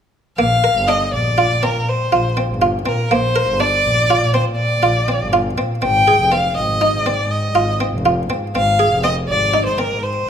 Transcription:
0.38 A#1 A#3 F5
0.64 A#4
0.76 G1
0.88 D4 D#5
1.12 A#1 D5
1.38 F4
1.50 A#2
1.63 C4 A#4
1.75 A#2
1.89 C5
2.12 A#1 F4
2.37 C4
2.49 G1
2.62 F4
2.86 A#2 C4 A#4
3.11 A#1 A#3 C5
3.36 A#4
3.48 G1
3.60 D4 D5
3.85 A#1
4.10 F4
4.21 A#2
4.34 C4 C5
4.46 A#2
4.56 D5
4.83 A#1 F4
5.08 C4
5.20 G1
5.33 F4
5.57 A#2 C4
5.82 G#1 C4 G5
6.08 G#4
6.20 F1
6.32 C4 F5
6.57 G#1 D#5
6.81 D#4
6.94 G#2
7.06 C4 D5
7.19 G#2
7.31 D#5
7.55 G#1 F4
7.80 C4
7.93 F1
8.06 F4
8.30 G#2 C4
8.55 G#1 C4 F5
8.79 G#4
8.92 F1
9.04 C4 D#5
9.28 G#1 D5
9.54 D#4
9.66 G#2 C5
9.78 C4 A#4
9.91 G#2
10.03 C5

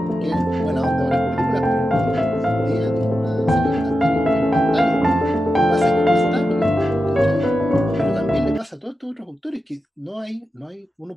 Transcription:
Already playing: F3 A3 D4 A4 C5 D5 A#5
0.09 A3
0.22 D4 A4
0.32 F2 A5
0.46 C4 A4
0.60 A3
0.72 C4 A4
0.83 C3 G5
0.99 C4 A4
1.11 A3 F5
1.26 C4 A4
1.38 C3 A5
1.52 C4 A4
1.63 A3 G5
1.79 C4 A4
1.91 A1 F5
2.07 C4 A4
2.18 A3 E5
2.33 C4 A4
2.44 A2 F5
2.59 C4 A4
2.72 A3
2.86 C4 A4
3.00 A2
3.11 C4 A4
3.25 A3
3.38 C4 A4
3.47 E2 G5
3.64 C#4 A4
3.77 A3
3.91 C#4 A4
4.01 E3 F5
4.16 C#4 A4
4.26 A3 E5
4.42 C#4 A4
4.53 E3 G5
4.68 C#4 A4
4.78 A3 F5
4.94 C#4 A4
5.02 F2 A5
5.21 D4 A4
5.34 A3
5.46 D4 A4
5.55 F3 G5
5.71 D4 A4
5.81 A3 F5
5.96 D4 A4
6.07 F3 F5
6.24 D4 A4
6.36 A3
6.49 D4 A4
6.62 G1 E5
6.77 E4 G4
6.90 A#3
7.04 E4 G4
7.16 G#1 C#5
7.33 D4 E4
7.43 B3 B4
7.60 D4 E4
7.71 A1 C#5
7.87 A#3 E4
8.00 G3 E5
8.17 A#3 E4
8.29 D2 E5
8.45 A3 D4

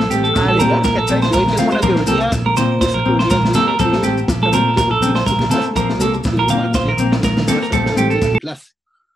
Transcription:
Already playing: A4
0.00 snare
0.10 A1 C4 G4, high conga, maracas
0.15 A3
0.24 A4, maracas
0.36 A#1, kick, snare, maracas
0.48 A4, high conga
0.59 A#2 A3 C4 A#4, low conga, maracas
0.84 A#4, kick, snare, high conga, maracas
0.98 A#1 A4
1.07 A#1 C4, maracas
1.12 A3
1.22 C5, snare, maracas
1.33 A#1 A#4, kick, snare, high conga, maracas
1.46 snare, low conga
1.57 A3 C4 F4, snare, low conga, maracas
1.71 C5, high conga, maracas
1.82 A#1 F3 A#3 C4 A#4, kick, maracas
1.96 snare
2.06 C2 A#3 C4 A4, snare, high conga, maracas
2.20 muted clean electric guitar stroke, maracas
2.32 A#1, kick, snare, maracas
2.46 A#4, high conga
2.57 A#2 A#3 C4 C5, snare, low conga, maracas
2.81 C5, kick, snare, maracas
2.94 A#1 A#4
3.05 A#1 A#3 C4
3.19 C5, snare
3.30 A#1 A#4, kick, snare, high conga, maracas
3.43 snare, low conga
3.53 A#3 C4 A4, snare, low conga, maracas
3.68 A#4
3.79 A#1 F3 A3 C4 A4, kick, maracas
3.93 snare
4.02 A1 A3 C4 G4, snare, high conga, maracas
4.18 maracas
4.28 A#1, kick, snare, maracas
4.42 A4, high conga
4.52 A#2 A3 C4 A#4, low conga, maracas
4.77 A#4, kick, snare, maracas
4.91 A#1 A4
5.01 A#1 A3 C4, maracas
5.15 C5, snare
5.26 A#1 A#4, kick, snare, high conga, maracas
5.39 snare, low conga
5.50 C4 A4, snare, low conga, maracas
5.54 A3
5.75 A#1 F3 A#3 C4 A#4, kick, maracas
5.90 snare
5.99 C2 C4 A4, snare, high conga, maracas
6.03 A#3
6.14 muted clean electric guitar stroke, maracas
6.24 A#1, kick, snare, maracas
6.37 A#4, high conga
6.48 A#2 A#3 C4 F5, low conga, maracas
6.74 C5, kick, snare, maracas
6.85 A#1 A#4
6.97 A#1 C4, maracas
7.01 A#3
7.12 muted clean electric guitar stroke, snare
7.23 A#1 A#4, kick, snare, high conga, maracas
7.37 snare, low conga
7.48 A#3 C4 A4, snare, low conga, maracas
7.63 A#4
7.72 A#1 F3 A3 C4 A4, kick, maracas
7.86 snare
7.95 A1 C4 G4, high conga, maracas
7.99 A3
8.10 A4, maracas
8.22 A#1, kick, snare, maracas
8.35 A4, high conga

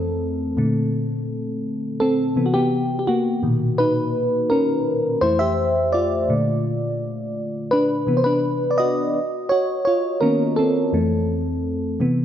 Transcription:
Already playing: F2 E3 A3 C4 A4
0.57 A#2 D3 A3
2.00 C4 A4
2.36 C3 E3 B3
2.46 F#4
2.54 B3 G4
2.99 G4
3.07 A#3 F#4
3.43 A#2 B2 D#3
3.78 D#4 B4
4.50 C#4 A#4
5.21 F2 E3 A3 E4 C5
5.39 G4 E5
5.92 F4 D5
6.29 A#2 D3 A3
7.71 D4 B4
8.07 C3 E3 B3
8.17 C5
8.24 D4 B4
8.71 D5
8.78 F#4 D#5
9.49 F#4 C#5
9.85 F4 C#5
10.21 D#3 A#3 B3 C#4 A#4
10.56 C4 A4
10.93 F2 E3 A3
12.00 C3 E3 B3

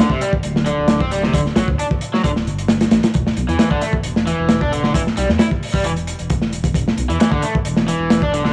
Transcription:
0.00 snare
0.10 C3, kick
0.21 G3, closed hi-hat
0.33 kick
0.43 D1, closed hi-hat
0.56 snare
0.66 D3, closed hi-hat
0.78 D1
0.88 snare, closed hi-hat
1.00 C4, kick
1.11 G3, closed hi-hat
1.23 C3, snare
1.34 D1 D3, kick, closed hi-hat
1.46 snare
1.56 A1 F#3, snare, closed hi-hat
1.68 D2, kick
1.79 D4, closed hi-hat
1.91 kick
2.01 closed hi-hat
2.14 F#3, snare
2.24 D1 D3, kick, closed hi-hat
2.36 snare
2.47 G1, closed hi-hat
2.58 closed hi-hat
2.68 snare, closed hi-hat
2.81 snare, closed hi-hat
2.91 A1, snare, closed hi-hat
3.03 snare, closed hi-hat
3.14 E1, kick, closed hi-hat
3.27 snare
3.37 B1, closed hi-hat
3.49 E2 E3, closed hi-hat
3.59 E3, snare, closed hi-hat
3.71 D3, kick
3.81 A3, closed hi-hat
3.93 kick
4.03 E1, closed hi-hat
4.16 snare
4.27 E3, closed hi-hat
4.39 E1
4.49 snare, closed hi-hat
4.61 D4, kick
4.72 D3, closed hi-hat
4.84 D3, snare
4.94 E1 E3, kick, closed hi-hat
5.07 snare
5.17 B1 G3, closed hi-hat
5.29 E2, snare
5.39 E4, snare, closed hi-hat
5.51 kick
5.63 open hi-hat
5.74 G3, kick
5.84 E1 E3, closed hi-hat
5.96 closed hi-hat
6.07 closed hi-hat
6.19 E1, closed hi-hat
6.30 kick, closed hi-hat
6.42 snare
6.53 closed hi-hat
6.64 kick, closed hi-hat
6.74 E1, kick, closed hi-hat
6.88 snare
6.98 B1, closed hi-hat
7.09 E2 E3, closed hi-hat
7.20 E3, snare, closed hi-hat
7.32 D3, kick
7.42 A3, closed hi-hat
7.55 kick
7.65 E1, closed hi-hat
7.76 snare
7.88 E3, closed hi-hat
8.00 E1
8.10 snare, closed hi-hat
8.22 D4, kick
8.33 D3, closed hi-hat
8.45 D3, snare

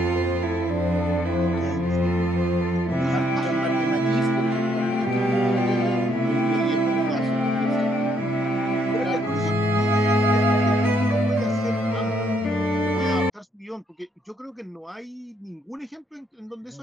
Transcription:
Already playing: F2 F3 F4 A4
0.15 C5
0.42 E4 A4
0.69 F2 D4 C5
0.98 A4
1.25 E4 C5
1.53 A4
1.79 F2 F4 C5
2.07 A4
2.36 C5
2.62 A4
2.88 C3 G3 E4 E5
3.18 G5
3.44 E5
3.72 G5
3.97 C3 A3 E5
4.26 G5
4.51 F4 E5
4.80 G5
5.04 B2 G3 G4 G5
5.32 F5
5.57 F4 G5
5.81 F5
6.08 C3 A3 E4 E5
6.35 G5
6.60 G3 E5
6.86 G5
7.14 C3 A3 C4 E5
7.39 G5
7.65 D4 E5
7.92 G5
8.18 C3 G3 E4 E5
8.45 G5
8.73 E5
8.99 G5
9.25 G#2 E3 G#4 E5
9.79 B3
10.84 B4
11.11 D5
11.37 A2 A3 C5 E5
11.91 A#4
12.44 F#2 D4 A4 D5
12.98 C4

